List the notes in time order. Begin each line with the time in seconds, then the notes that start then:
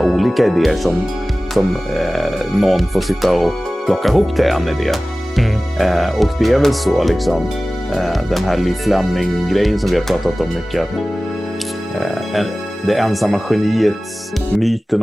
Already playing: C#2 A3 C#4 B4 E5 F#5 G#5 A5 E6
0.00 G#4 C#5
0.22 F#4 B4 C#5
0.44 E4 A4
0.61 G#3 C#4 G#4 F#5 C#6 D6, kick, crash
0.65 E1 D4 F#4
1.08 G#5, closed hi-hat
1.29 E1, kick
1.52 clap
2.36 closed hi-hat
2.79 E1, kick
3.01 cross-stick
3.23 F#5, clap
3.44 F#4 B4
3.65 G#4 C#5, closed hi-hat
3.87 B4 E5, closed hi-hat
4.04 D2 B3 C#4 F#4 E5 B5, kick, closed hi-hat
4.09 E4 F#4
4.51 closed hi-hat
4.94 clap
5.36 D2, kick
5.79 closed hi-hat
6.22 D2 B4 E5, kick
6.44 cross-stick
6.65 G#4 C#5, clap, closed hi-hat
6.87 C#2 F#4 B4
7.04 A3 B3 F#5, kick
7.08 G1 D4 F#4, closed hi-hat
7.29 closed hi-hat
7.51 D5, closed hi-hat
7.93 closed hi-hat
8.15 G1, kick
8.37 clap
8.79 A4
9.22 closed hi-hat
9.65 G1, kick
9.87 cross-stick
10.08 clap, closed hi-hat
10.51 B4, closed hi-hat
10.72 closed hi-hat
10.90 F#2 F#3 A3 C#4 G#5 E6
10.96 E4 G#4
12.22 C#5
14.33 G#3 C#4 G#4 F#5 C#6, kick, crash
14.37 E1 D4 F#4